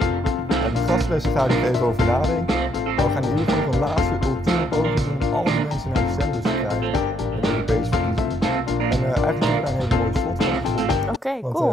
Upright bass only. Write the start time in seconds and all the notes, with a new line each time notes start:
0.02 F1
0.38 F1
0.50 C2
0.75 A#1
1.25 A1
1.50 A#1
1.75 G1
1.87 F#1
2.00 F1
2.37 F1
2.49 C2
2.74 A1
2.99 G1
3.24 A1
3.49 G1
3.74 G1
3.85 F#1
3.98 F1
4.35 F1
4.48 C2
4.73 A#1
5.22 A1
5.47 A#1
5.72 G1
5.84 F#1
5.96 F1
6.34 F1
6.45 C2
6.70 A1
6.95 G1
7.20 A1
7.44 G1
7.69 A#1
7.93 F1
8.31 F1
8.44 C2
8.69 A#1
9.17 A1
9.42 A#1
9.67 G1
9.79 F#1
9.91 F1
10.29 F1
10.41 C2
10.66 A1
10.91 G1